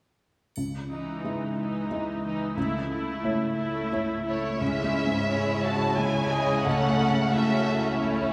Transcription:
0.56 C#2, triangle
0.90 E3 D#4
1.24 G#3 E4 D#5
1.57 E3 D#4
1.91 G#3 E4 D#5
2.24 E3 D#4
2.57 C#2 A3 E4
2.90 A3 E4
3.24 A3 E4 C#5
3.57 A3 E4
3.92 A3 E4 C#5
4.26 A3 E4 C#5
4.61 C#2 C#3 G#3 C#4 E4 E5
4.83 G#3
4.96 G#3
5.07 G#2
5.29 E4 G#4 C#5
5.52 C#5
5.64 F#4 A5
5.74 E4
5.97 G#3 E4 C#5 G#5
6.21 E4
6.32 D#5
6.44 C#5
6.64 C#2 A3 C#4 A4 C#5 F#5
6.89 A3
6.98 A4
7.11 C#3
7.31 A3 C#4 E4 F#4 A4 E5
7.54 C#5
7.77 E4
7.97 A3 E4 C#5
8.21 E4

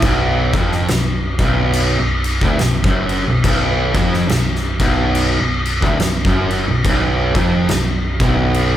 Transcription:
0.02 B0 B1, kick, crash
0.53 F1 F2, kick, crash
0.72 snare
0.88 B0 B1, snare, crash
1.39 B0 B1, kick, crash
1.73 crash
1.99 B0 B1
2.24 crash
2.41 D1 D2, kick
2.59 B0 B1, snare, crash
2.84 F#1 F#2, kick
3.09 crash
3.27 B0 B1
3.44 B0 B1, kick, crash
3.95 F1 F2, kick, crash
4.14 snare
4.29 B0 B1, snare, crash
4.56 snare
4.80 B0 B1, kick, crash
5.15 crash
5.39 B0 B1
5.66 crash
5.82 D1 D2, kick
5.99 B0 B1, snare, crash
6.25 F#1 F#2, kick
6.51 crash
6.67 B0 B1
6.85 B0 B1, kick, crash
7.35 F1 F2, kick, crash
7.69 B0 B1, snare, crash
8.20 B0 B1, kick, crash
8.54 crash

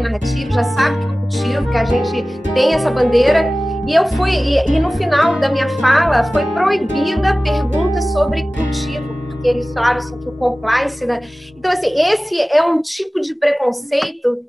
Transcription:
Already playing: C2 C3
0.21 C2 D#3 A#3 D4
0.49 G2 A4
0.77 G2 D#3 A#3 D4 A#4
1.09 D4
1.33 D#3 A#3 D4
1.37 G4
1.60 C2 A#4
1.88 F2 F3 G#3 D#4 G4
1.94 G#4
2.21 C4
2.44 F2 G#3 D#4 G4
2.72 C2 G4
3.00 C3 G#4
3.27 G#3 D#4 G4
3.83 F2
4.11 C2 C3 D#3 A#3 D4
4.66 C2 D#3 A#3 D4
4.94 G2
5.22 G2 D#3 A#3 D4 D#5
5.52 C5
5.78 D#3 A#3 D4 A#4
6.05 C2 A4
6.33 F2 F3 G#3 D#4 G4 G#4
6.63 C4
6.88 F2 G#3 D#4 G4
7.16 C2 G4
7.45 C3 G#4
7.72 G#3 D#4 G4
8.28 C#2
8.54 C2 C3 D#3
8.58 A#3 D4

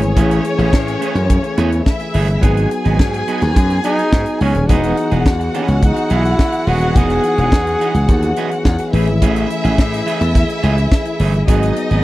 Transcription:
Already playing: C#3 E3 A3 C#4 G#4 C#5
0.02 G#1, muted clean electric guitar stroke, closed hi-hat
0.16 A1 E3 A3 C#4 G#4, kick, closed hi-hat
0.31 closed hi-hat
0.45 muted clean electric guitar stroke, closed hi-hat
0.58 A1 E3 A3 C#4 G#4, closed hi-hat
0.73 A2, kick, snare
0.87 muted clean electric guitar stroke, closed hi-hat
1.01 E3 A3 C#4 G#4, closed hi-hat
1.15 F#2, muted clean electric guitar stroke, closed hi-hat
1.29 muted clean electric guitar stroke, kick, closed hi-hat
1.43 muted clean electric guitar stroke, closed hi-hat
1.57 E2 E3 A3 C#4 G#4, closed hi-hat
1.71 muted clean electric guitar stroke, closed hi-hat
1.86 E4 E5, kick, snare
2.00 muted clean electric guitar stroke, snare, closed hi-hat
2.14 G1 E3 A3 C#4 G#4, open hi-hat
2.28 muted clean electric guitar stroke, closed hi-hat
2.41 G#1 F#3 B3 D#4 F#4 G#4 G#5, kick, closed hi-hat
2.57 closed hi-hat
2.71 muted clean electric guitar stroke, closed hi-hat
2.85 G#1 F#3 B3 D#4 G#4, closed hi-hat
2.99 G#2, kick, snare
3.13 muted clean electric guitar stroke, closed hi-hat
3.28 F#3 B3 D#4 G#4, closed hi-hat
3.42 D#2, muted clean electric guitar stroke, closed hi-hat
3.56 F#2, muted clean electric guitar stroke, kick, closed hi-hat
3.70 muted clean electric guitar stroke, closed hi-hat
3.84 F#3 B3 D#4 G#4, closed hi-hat
3.98 muted clean electric guitar stroke, closed hi-hat
4.12 G#2, kick, snare
4.26 muted clean electric guitar stroke, closed hi-hat
4.40 C#2 F#3 B3 C#4 D#4 G#4, open hi-hat
4.55 D#1, muted clean electric guitar stroke, closed hi-hat
4.68 E1 E3 B3 D#4 F#4 G#4 D#5 F#5, kick, closed hi-hat
4.83 closed hi-hat
4.97 muted clean electric guitar stroke, closed hi-hat
5.11 E1 E3 B3 D#4 G#4, closed hi-hat
5.26 E2, kick, snare
5.40 muted clean electric guitar stroke, closed hi-hat
5.54 E3 B3 C#4 D#4 G#4, closed hi-hat
5.68 C#2, muted clean electric guitar stroke, closed hi-hat
5.82 D#4, muted clean electric guitar stroke, kick, closed hi-hat
5.96 muted clean electric guitar stroke, closed hi-hat
6.10 B1 E3 B3 D#4 E4 G#4, closed hi-hat
6.24 muted clean electric guitar stroke, closed hi-hat
6.39 muted clean electric guitar stroke, kick, snare
6.52 muted clean electric guitar stroke, closed hi-hat
6.67 D#1 E3 B3 D#4 F#4 G#4, open hi-hat
6.81 E3 B3 D#4 G#4, closed hi-hat
6.93 E1 E3 B3 C#4 D#4 G#4, kick, closed hi-hat
6.98 G#4
7.10 closed hi-hat
7.23 muted clean electric guitar stroke, closed hi-hat
7.38 E1 E3 B3 D#4 G#4, closed hi-hat
7.52 E2, kick, snare
7.67 muted clean electric guitar stroke, closed hi-hat
7.81 E3 B3 D#4 G#4, closed hi-hat
7.94 C#2, muted clean electric guitar stroke, closed hi-hat
8.08 D#2, muted clean electric guitar stroke, kick, closed hi-hat
8.22 muted clean electric guitar stroke, closed hi-hat
8.36 E3 B3 D#4 G#4, closed hi-hat
8.51 muted clean electric guitar stroke, closed hi-hat
8.65 E2, muted clean electric guitar stroke, kick, snare
8.78 muted clean electric guitar stroke, closed hi-hat
8.92 A1 C#3 E3 A3 C#4 E4 G#4 E5, open hi-hat
9.07 G#1, muted clean electric guitar stroke, closed hi-hat
9.22 A1 E3 A3 C#4 G#4, kick, closed hi-hat
9.36 closed hi-hat
9.50 muted clean electric guitar stroke, closed hi-hat
9.64 A1 E3 A3 C#4 G#4, closed hi-hat
9.78 A2, kick, snare
9.92 muted clean electric guitar stroke, closed hi-hat
10.06 E3 A3 C#4 G#4, closed hi-hat
10.21 E2, muted clean electric guitar stroke, closed hi-hat
10.34 muted clean electric guitar stroke, kick, closed hi-hat
10.49 muted clean electric guitar stroke, closed hi-hat
10.63 C#2 E3 A3 C#4 G#4, closed hi-hat
10.77 muted clean electric guitar stroke, closed hi-hat
10.92 kick, snare
11.05 muted clean electric guitar stroke, closed hi-hat
11.19 G1 E3 A3 C#4 G#4, open hi-hat
11.34 muted clean electric guitar stroke, closed hi-hat
11.46 G#1 D#3 F#3 B3 D#4 F#4 G#4 D#5, kick, closed hi-hat
11.63 closed hi-hat
11.76 muted clean electric guitar stroke, closed hi-hat
11.91 G#1 F#3 B3 D#4 G#4, closed hi-hat

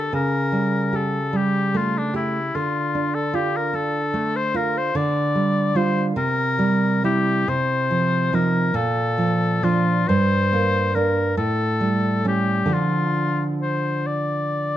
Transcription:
Already playing: G4 A4
0.13 C#3 A#4
0.52 G3
0.93 G4 A4
1.33 G3 G4
1.74 A3 F4
1.98 D4
2.14 E4 G4
2.55 D3 F4
2.95 D4
3.15 A4
3.34 F4 G4
3.57 A#4
3.73 D4 A4
4.14 A3
4.36 C5
4.54 F4 A#4
4.77 C5
4.95 D3 D5
5.35 G3
5.75 G3 F4 C5
6.16 C3 A#4
6.59 G3
7.04 G3 E4 G4
7.48 C3 C5
7.91 F3
8.33 F3 D#4 A#4
8.74 A#2 A4
9.18 F3
9.63 F3 D4 F4
10.08 G2 C5
10.53 A#3
10.95 A#3 D4 A#4
11.37 A2 A4
11.81 G3
12.25 G3 C#4 G4
12.66 D3 F3 D4
12.73 F4
13.62 C5
14.06 D5

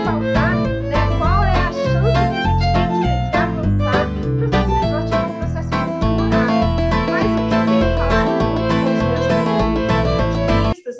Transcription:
0.05 A1 A2 A4
0.21 C5
0.34 B1 E3 A3 C4 E4 C5 E5 A5
0.52 D5
0.65 A1 E2 C5
0.82 C#5
0.94 G1 E3 A3 C4 E4 C5 D5 A5
1.10 C4 E4 E5
1.24 F1 F2 F5
1.42 E5
1.53 F3 A3 C4 F4 C5 D5 A5
1.73 C#5
1.84 C2 C3 C5
2.02 E5
2.14 F3 A3 C4 F4 C5 F5 A5
2.31 G5
2.44 F1 F2 A5
2.61 F5
2.74 F3 A3 C4 F4 C5 A5
2.90 A5
3.03 B1 C3 F5
3.33 A1 F3 A3 C4 F4 C5 A5
3.63 G1 G2
3.80 D5
3.92 D2 D3 G3 B3 D4 G4 B4 D5 G5
4.22 C2 D3
4.52 B1 D3 G3 B3 D4 G4 D5 G5
4.68 B3 G4 A5
4.82 A1 A2 E5
5.11 E3 G3 A3 C4 E4 C5 G5
5.28 C4 E4
5.42 E1 E2
5.71 E3 G3 A3 C4 E4 C5 G5
5.87 C4 E4
6.01 A1 A2 A3
6.18 E4
6.31 E3 A3 C4 E4 C5 A5
6.48 A3 F5
6.62 E1 E4 E5
6.78 E4
6.91 E3 A3 C4 E4 C5 A5
7.07 C4 E4 B4
7.21 A1 A2 A3 A4
7.37 E4 B4
7.50 E3 A3 C4 E4 C5 A5
7.67 A3 C#5
7.81 E1 E2 E4 C5
7.97 E4 B4
8.10 E3 A3 C4 E4 A4 C5 A5
8.25 C4 E4 G4
8.40 A1 A2 A3 A4
8.56 E4 C5
8.69 E3 A3 C4 E4 B4 C5 A5
8.86 E4 C5
8.99 E1 E2 A3
9.16 E4 C5
9.29 E3 A3 C4 E4 B4 C5 A5
9.46 A3 G#4
9.59 A1 A2 A3 A4
9.76 E4 C5
9.88 B1 E3 A3 C4 E4 C5 E5 A5
10.05 E4 D5
10.18 A1 E2 A3 C5
10.35 E4 C#5
10.48 G1 E3 A3 C4 E4 C5 D5 A5
10.65 A3 E5

